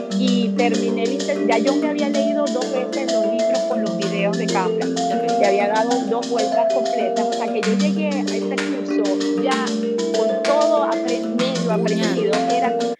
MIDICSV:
0, 0, Header, 1, 4, 480
1, 0, Start_track
1, 0, Tempo, 313480
1, 164, Time_signature, 12, 3, 24, 8
1, 19837, End_track
2, 0, Start_track
2, 0, Title_t, "Kalimba"
2, 0, Program_c, 0, 108
2, 0, Note_on_c, 0, 65, 75
2, 0, Note_on_c, 0, 74, 59
2, 155, Note_off_c, 0, 65, 0
2, 155, Note_on_c, 0, 55, 69
2, 370, Note_off_c, 0, 74, 0
2, 388, Note_on_c, 0, 74, 62
2, 639, Note_off_c, 0, 55, 0
2, 865, Note_on_c, 0, 62, 76
2, 1113, Note_on_c, 0, 72, 67
2, 1115, Note_off_c, 0, 74, 0
2, 1348, Note_on_c, 0, 70, 80
2, 1353, Note_off_c, 0, 62, 0
2, 1835, Note_off_c, 0, 70, 0
2, 1837, Note_off_c, 0, 72, 0
2, 1841, Note_on_c, 0, 74, 62
2, 2073, Note_on_c, 0, 62, 74
2, 2300, Note_off_c, 0, 74, 0
2, 2319, Note_on_c, 0, 74, 60
2, 2533, Note_off_c, 0, 62, 0
2, 2551, Note_on_c, 0, 70, 61
2, 2552, Note_on_c, 0, 62, 78
2, 3037, Note_off_c, 0, 62, 0
2, 3040, Note_off_c, 0, 74, 0
2, 3040, Note_on_c, 0, 57, 72
2, 3276, Note_off_c, 0, 70, 0
2, 3285, Note_on_c, 0, 76, 59
2, 3521, Note_off_c, 0, 57, 0
2, 3753, Note_on_c, 0, 64, 70
2, 3998, Note_on_c, 0, 74, 64
2, 4003, Note_off_c, 0, 76, 0
2, 4226, Note_on_c, 0, 72, 81
2, 4237, Note_off_c, 0, 64, 0
2, 4712, Note_on_c, 0, 76, 63
2, 4714, Note_off_c, 0, 72, 0
2, 4720, Note_off_c, 0, 74, 0
2, 4957, Note_on_c, 0, 64, 69
2, 5171, Note_off_c, 0, 76, 0
2, 5189, Note_on_c, 0, 76, 63
2, 5407, Note_off_c, 0, 64, 0
2, 5425, Note_on_c, 0, 64, 77
2, 5425, Note_on_c, 0, 72, 67
2, 5911, Note_on_c, 0, 53, 74
2, 5914, Note_off_c, 0, 64, 0
2, 5916, Note_off_c, 0, 76, 0
2, 6134, Note_off_c, 0, 72, 0
2, 6152, Note_on_c, 0, 72, 64
2, 6397, Note_off_c, 0, 53, 0
2, 6628, Note_on_c, 0, 60, 72
2, 6868, Note_on_c, 0, 70, 65
2, 6878, Note_off_c, 0, 72, 0
2, 7109, Note_on_c, 0, 69, 79
2, 7116, Note_off_c, 0, 60, 0
2, 7356, Note_off_c, 0, 69, 0
2, 7597, Note_off_c, 0, 70, 0
2, 7600, Note_on_c, 0, 77, 65
2, 7841, Note_on_c, 0, 58, 73
2, 8061, Note_off_c, 0, 77, 0
2, 8080, Note_on_c, 0, 77, 65
2, 8309, Note_on_c, 0, 74, 62
2, 8312, Note_on_c, 0, 65, 79
2, 8323, Note_off_c, 0, 58, 0
2, 8794, Note_on_c, 0, 60, 75
2, 8799, Note_off_c, 0, 65, 0
2, 8803, Note_off_c, 0, 77, 0
2, 9036, Note_on_c, 0, 79, 59
2, 9037, Note_off_c, 0, 74, 0
2, 9280, Note_off_c, 0, 60, 0
2, 9515, Note_on_c, 0, 67, 68
2, 9744, Note_on_c, 0, 77, 57
2, 9761, Note_off_c, 0, 79, 0
2, 9985, Note_on_c, 0, 76, 80
2, 10001, Note_off_c, 0, 67, 0
2, 10236, Note_off_c, 0, 76, 0
2, 10455, Note_off_c, 0, 77, 0
2, 10474, Note_on_c, 0, 77, 62
2, 10713, Note_on_c, 0, 58, 70
2, 10945, Note_off_c, 0, 77, 0
2, 10964, Note_on_c, 0, 77, 57
2, 11200, Note_off_c, 0, 58, 0
2, 11203, Note_on_c, 0, 74, 62
2, 11207, Note_on_c, 0, 65, 69
2, 11683, Note_on_c, 0, 55, 76
2, 11685, Note_off_c, 0, 77, 0
2, 11687, Note_off_c, 0, 65, 0
2, 11925, Note_off_c, 0, 74, 0
2, 12164, Note_off_c, 0, 55, 0
2, 12407, Note_on_c, 0, 62, 75
2, 12644, Note_on_c, 0, 74, 65
2, 12886, Note_off_c, 0, 62, 0
2, 12889, Note_on_c, 0, 70, 81
2, 13344, Note_off_c, 0, 74, 0
2, 13362, Note_on_c, 0, 74, 63
2, 13367, Note_off_c, 0, 70, 0
2, 13605, Note_on_c, 0, 62, 72
2, 13847, Note_on_c, 0, 70, 68
2, 14069, Note_off_c, 0, 70, 0
2, 14070, Note_off_c, 0, 62, 0
2, 14083, Note_off_c, 0, 74, 0
2, 14087, Note_on_c, 0, 70, 65
2, 14089, Note_on_c, 0, 62, 78
2, 14566, Note_off_c, 0, 62, 0
2, 14574, Note_on_c, 0, 57, 77
2, 14806, Note_off_c, 0, 70, 0
2, 15049, Note_off_c, 0, 57, 0
2, 15283, Note_on_c, 0, 64, 78
2, 15524, Note_on_c, 0, 76, 66
2, 15759, Note_on_c, 0, 72, 85
2, 15763, Note_off_c, 0, 64, 0
2, 15983, Note_off_c, 0, 76, 0
2, 16001, Note_on_c, 0, 76, 69
2, 16221, Note_off_c, 0, 76, 0
2, 16239, Note_on_c, 0, 76, 66
2, 16241, Note_off_c, 0, 72, 0
2, 16468, Note_on_c, 0, 64, 74
2, 16715, Note_on_c, 0, 72, 64
2, 16932, Note_off_c, 0, 64, 0
2, 16934, Note_off_c, 0, 72, 0
2, 16950, Note_on_c, 0, 64, 73
2, 16953, Note_on_c, 0, 72, 61
2, 16960, Note_off_c, 0, 76, 0
2, 17429, Note_on_c, 0, 53, 76
2, 17436, Note_off_c, 0, 64, 0
2, 17677, Note_off_c, 0, 72, 0
2, 17915, Note_off_c, 0, 53, 0
2, 18160, Note_on_c, 0, 60, 74
2, 18396, Note_on_c, 0, 72, 68
2, 18637, Note_on_c, 0, 69, 85
2, 18640, Note_off_c, 0, 60, 0
2, 18873, Note_on_c, 0, 77, 68
2, 18879, Note_off_c, 0, 69, 0
2, 19092, Note_off_c, 0, 77, 0
2, 19111, Note_on_c, 0, 77, 66
2, 19118, Note_off_c, 0, 72, 0
2, 19353, Note_on_c, 0, 58, 73
2, 19584, Note_on_c, 0, 74, 60
2, 19802, Note_off_c, 0, 74, 0
2, 19835, Note_off_c, 0, 77, 0
2, 19836, Note_off_c, 0, 58, 0
2, 19837, End_track
3, 0, Start_track
3, 0, Title_t, "Kalimba"
3, 0, Program_c, 1, 108
3, 0, Note_on_c, 1, 58, 71
3, 0, Note_on_c, 1, 74, 64
3, 405, Note_off_c, 1, 58, 0
3, 423, Note_on_c, 1, 55, 79
3, 644, Note_off_c, 1, 74, 0
3, 650, Note_on_c, 1, 69, 60
3, 892, Note_off_c, 1, 55, 0
3, 1128, Note_on_c, 1, 67, 80
3, 1366, Note_off_c, 1, 69, 0
3, 1605, Note_off_c, 1, 67, 0
3, 1614, Note_on_c, 1, 62, 72
3, 2085, Note_on_c, 1, 67, 68
3, 2088, Note_off_c, 1, 62, 0
3, 2316, Note_on_c, 1, 62, 79
3, 2788, Note_on_c, 1, 58, 63
3, 2792, Note_on_c, 1, 55, 74
3, 2799, Note_off_c, 1, 62, 0
3, 2803, Note_off_c, 1, 67, 0
3, 3271, Note_on_c, 1, 57, 81
3, 3277, Note_off_c, 1, 55, 0
3, 3515, Note_off_c, 1, 58, 0
3, 3756, Note_off_c, 1, 57, 0
3, 4001, Note_on_c, 1, 69, 76
3, 4480, Note_on_c, 1, 64, 81
3, 4482, Note_off_c, 1, 69, 0
3, 4954, Note_on_c, 1, 69, 67
3, 4961, Note_off_c, 1, 64, 0
3, 5192, Note_on_c, 1, 64, 75
3, 5677, Note_off_c, 1, 64, 0
3, 5678, Note_off_c, 1, 69, 0
3, 5682, Note_on_c, 1, 72, 69
3, 5687, Note_on_c, 1, 57, 75
3, 6165, Note_off_c, 1, 57, 0
3, 6167, Note_on_c, 1, 53, 87
3, 6403, Note_off_c, 1, 72, 0
3, 6415, Note_on_c, 1, 67, 62
3, 6645, Note_off_c, 1, 53, 0
3, 6887, Note_on_c, 1, 65, 79
3, 7129, Note_off_c, 1, 67, 0
3, 7366, Note_off_c, 1, 65, 0
3, 7379, Note_on_c, 1, 60, 73
3, 7612, Note_off_c, 1, 60, 0
3, 7864, Note_on_c, 1, 70, 66
3, 8096, Note_on_c, 1, 58, 77
3, 8558, Note_off_c, 1, 58, 0
3, 8575, Note_off_c, 1, 70, 0
3, 8576, Note_on_c, 1, 58, 74
3, 8580, Note_on_c, 1, 74, 67
3, 9047, Note_on_c, 1, 60, 80
3, 9051, Note_off_c, 1, 58, 0
3, 9284, Note_off_c, 1, 74, 0
3, 9302, Note_on_c, 1, 74, 58
3, 9527, Note_off_c, 1, 60, 0
3, 9787, Note_on_c, 1, 72, 79
3, 10014, Note_off_c, 1, 74, 0
3, 10257, Note_off_c, 1, 72, 0
3, 10260, Note_on_c, 1, 67, 73
3, 10493, Note_off_c, 1, 67, 0
3, 10732, Note_on_c, 1, 70, 68
3, 10970, Note_on_c, 1, 58, 74
3, 11431, Note_off_c, 1, 58, 0
3, 11449, Note_off_c, 1, 70, 0
3, 11449, Note_on_c, 1, 74, 59
3, 11450, Note_on_c, 1, 58, 73
3, 11928, Note_off_c, 1, 58, 0
3, 11941, Note_on_c, 1, 55, 88
3, 12168, Note_off_c, 1, 74, 0
3, 12193, Note_on_c, 1, 69, 67
3, 12413, Note_off_c, 1, 55, 0
3, 12667, Note_on_c, 1, 67, 78
3, 12899, Note_off_c, 1, 69, 0
3, 13132, Note_on_c, 1, 62, 74
3, 13136, Note_off_c, 1, 67, 0
3, 13609, Note_off_c, 1, 62, 0
3, 13635, Note_on_c, 1, 67, 68
3, 13864, Note_on_c, 1, 62, 80
3, 14112, Note_on_c, 1, 70, 65
3, 14334, Note_off_c, 1, 62, 0
3, 14340, Note_off_c, 1, 67, 0
3, 14354, Note_on_c, 1, 69, 63
3, 14360, Note_on_c, 1, 55, 76
3, 14812, Note_on_c, 1, 57, 85
3, 14818, Note_off_c, 1, 70, 0
3, 14822, Note_off_c, 1, 55, 0
3, 15049, Note_on_c, 1, 70, 62
3, 15059, Note_off_c, 1, 69, 0
3, 15288, Note_off_c, 1, 57, 0
3, 15525, Note_on_c, 1, 69, 83
3, 15766, Note_off_c, 1, 70, 0
3, 16004, Note_off_c, 1, 69, 0
3, 16019, Note_on_c, 1, 64, 79
3, 16491, Note_off_c, 1, 64, 0
3, 16493, Note_on_c, 1, 69, 69
3, 16728, Note_on_c, 1, 64, 83
3, 16972, Note_on_c, 1, 72, 65
3, 17202, Note_on_c, 1, 57, 79
3, 17205, Note_off_c, 1, 64, 0
3, 17207, Note_off_c, 1, 69, 0
3, 17682, Note_off_c, 1, 57, 0
3, 17686, Note_off_c, 1, 72, 0
3, 17692, Note_on_c, 1, 53, 89
3, 17916, Note_on_c, 1, 67, 67
3, 18166, Note_off_c, 1, 53, 0
3, 18414, Note_on_c, 1, 65, 85
3, 18638, Note_off_c, 1, 67, 0
3, 18876, Note_on_c, 1, 60, 75
3, 18887, Note_off_c, 1, 65, 0
3, 19118, Note_off_c, 1, 60, 0
3, 19358, Note_on_c, 1, 70, 74
3, 19600, Note_on_c, 1, 58, 79
3, 19837, Note_off_c, 1, 58, 0
3, 19837, Note_off_c, 1, 70, 0
3, 19837, End_track
4, 0, Start_track
4, 0, Title_t, "Drums"
4, 172, Note_on_c, 9, 70, 51
4, 325, Note_off_c, 9, 70, 0
4, 419, Note_on_c, 9, 70, 71
4, 572, Note_off_c, 9, 70, 0
4, 897, Note_on_c, 9, 70, 61
4, 1051, Note_off_c, 9, 70, 0
4, 1136, Note_on_c, 9, 70, 70
4, 1289, Note_off_c, 9, 70, 0
4, 1610, Note_on_c, 9, 70, 56
4, 1763, Note_off_c, 9, 70, 0
4, 1835, Note_on_c, 9, 70, 70
4, 1988, Note_off_c, 9, 70, 0
4, 2325, Note_on_c, 9, 70, 58
4, 2478, Note_off_c, 9, 70, 0
4, 2559, Note_on_c, 9, 70, 63
4, 2712, Note_off_c, 9, 70, 0
4, 3038, Note_on_c, 9, 70, 51
4, 3191, Note_off_c, 9, 70, 0
4, 3281, Note_on_c, 9, 70, 74
4, 3434, Note_off_c, 9, 70, 0
4, 3778, Note_on_c, 9, 70, 63
4, 3931, Note_off_c, 9, 70, 0
4, 4002, Note_on_c, 9, 70, 75
4, 4155, Note_off_c, 9, 70, 0
4, 4485, Note_on_c, 9, 70, 56
4, 4638, Note_off_c, 9, 70, 0
4, 4724, Note_on_c, 9, 70, 67
4, 4877, Note_off_c, 9, 70, 0
4, 5192, Note_on_c, 9, 70, 54
4, 5345, Note_off_c, 9, 70, 0
4, 5429, Note_on_c, 9, 70, 66
4, 5582, Note_off_c, 9, 70, 0
4, 5913, Note_on_c, 9, 70, 52
4, 6066, Note_off_c, 9, 70, 0
4, 6151, Note_on_c, 9, 70, 66
4, 6304, Note_off_c, 9, 70, 0
4, 6633, Note_on_c, 9, 70, 54
4, 6786, Note_off_c, 9, 70, 0
4, 6866, Note_on_c, 9, 70, 76
4, 7019, Note_off_c, 9, 70, 0
4, 7371, Note_on_c, 9, 70, 53
4, 7524, Note_off_c, 9, 70, 0
4, 7608, Note_on_c, 9, 70, 74
4, 7761, Note_off_c, 9, 70, 0
4, 8092, Note_on_c, 9, 70, 51
4, 8246, Note_off_c, 9, 70, 0
4, 8326, Note_on_c, 9, 70, 68
4, 8479, Note_off_c, 9, 70, 0
4, 8814, Note_on_c, 9, 70, 52
4, 8967, Note_off_c, 9, 70, 0
4, 9052, Note_on_c, 9, 70, 73
4, 9205, Note_off_c, 9, 70, 0
4, 9535, Note_on_c, 9, 70, 62
4, 9688, Note_off_c, 9, 70, 0
4, 9777, Note_on_c, 9, 70, 73
4, 9930, Note_off_c, 9, 70, 0
4, 10257, Note_on_c, 9, 70, 53
4, 10410, Note_off_c, 9, 70, 0
4, 10497, Note_on_c, 9, 70, 66
4, 10650, Note_off_c, 9, 70, 0
4, 10972, Note_on_c, 9, 70, 56
4, 11125, Note_off_c, 9, 70, 0
4, 11211, Note_on_c, 9, 70, 65
4, 11364, Note_off_c, 9, 70, 0
4, 11689, Note_on_c, 9, 39, 52
4, 11700, Note_on_c, 9, 70, 58
4, 11842, Note_off_c, 9, 39, 0
4, 11853, Note_off_c, 9, 70, 0
4, 11939, Note_on_c, 9, 70, 76
4, 12092, Note_off_c, 9, 70, 0
4, 12423, Note_on_c, 9, 70, 62
4, 12576, Note_off_c, 9, 70, 0
4, 12669, Note_on_c, 9, 70, 80
4, 12822, Note_off_c, 9, 70, 0
4, 13133, Note_on_c, 9, 70, 54
4, 13143, Note_on_c, 9, 39, 69
4, 13286, Note_off_c, 9, 70, 0
4, 13296, Note_off_c, 9, 39, 0
4, 13855, Note_on_c, 9, 70, 60
4, 13875, Note_on_c, 9, 39, 21
4, 14008, Note_off_c, 9, 70, 0
4, 14028, Note_off_c, 9, 39, 0
4, 14099, Note_on_c, 9, 70, 66
4, 14252, Note_off_c, 9, 70, 0
4, 14571, Note_on_c, 9, 39, 64
4, 14573, Note_on_c, 9, 70, 54
4, 14724, Note_off_c, 9, 39, 0
4, 14726, Note_off_c, 9, 70, 0
4, 14803, Note_on_c, 9, 70, 70
4, 14956, Note_off_c, 9, 70, 0
4, 15296, Note_on_c, 9, 70, 59
4, 15449, Note_off_c, 9, 70, 0
4, 15532, Note_on_c, 9, 70, 72
4, 15685, Note_off_c, 9, 70, 0
4, 15998, Note_on_c, 9, 70, 53
4, 16003, Note_on_c, 9, 39, 57
4, 16151, Note_off_c, 9, 70, 0
4, 16156, Note_off_c, 9, 39, 0
4, 16245, Note_on_c, 9, 70, 70
4, 16398, Note_off_c, 9, 70, 0
4, 16720, Note_on_c, 9, 70, 49
4, 16731, Note_on_c, 9, 39, 18
4, 16873, Note_off_c, 9, 70, 0
4, 16884, Note_off_c, 9, 39, 0
4, 16966, Note_on_c, 9, 70, 66
4, 17119, Note_off_c, 9, 70, 0
4, 17447, Note_on_c, 9, 70, 49
4, 17451, Note_on_c, 9, 39, 51
4, 17600, Note_off_c, 9, 70, 0
4, 17604, Note_off_c, 9, 39, 0
4, 17687, Note_on_c, 9, 70, 64
4, 17840, Note_off_c, 9, 70, 0
4, 18185, Note_on_c, 9, 70, 56
4, 18338, Note_off_c, 9, 70, 0
4, 18422, Note_on_c, 9, 70, 70
4, 18575, Note_off_c, 9, 70, 0
4, 18889, Note_on_c, 9, 39, 54
4, 18898, Note_on_c, 9, 70, 53
4, 19042, Note_off_c, 9, 39, 0
4, 19051, Note_off_c, 9, 70, 0
4, 19135, Note_on_c, 9, 70, 80
4, 19288, Note_off_c, 9, 70, 0
4, 19607, Note_on_c, 9, 70, 60
4, 19611, Note_on_c, 9, 39, 19
4, 19760, Note_off_c, 9, 70, 0
4, 19765, Note_off_c, 9, 39, 0
4, 19837, End_track
0, 0, End_of_file